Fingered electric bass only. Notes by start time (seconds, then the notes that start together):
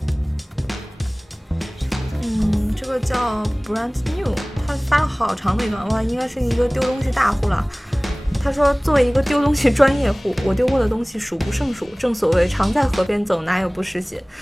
Already playing: D2
0.59 C2
1.51 E2
1.81 C2
1.92 C2
2.12 D2
2.43 E2
2.53 G1
3.03 A1
3.34 muted fingered electric bass stroke
3.46 G1
3.96 B1
4.26 G1
4.57 G1
4.68 C2
5.48 B1
5.79 muted fingered electric bass stroke
5.91 C2
6.41 B1
6.71 D2
6.82 muted fingered electric bass stroke
7.02 B1
7.32 F#1
7.43 G1
7.93 A1
8.24 muted fingered electric bass stroke
8.35 G1
8.85 B1
9.16 G1
9.27 muted fingered electric bass stroke
9.46 G1
9.57 C2
9.88 C2
10.38 C2
10.68 C2
11.41 C2
12.33 G1
12.83 F#1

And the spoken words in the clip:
嗯，这个叫 brand new，他发了好长的一段，哇，应该是一个丢东西大户了。他说，作为一个丢东西专业户，我丢过的东西数不胜数。正所谓常在河边走，哪有不湿鞋？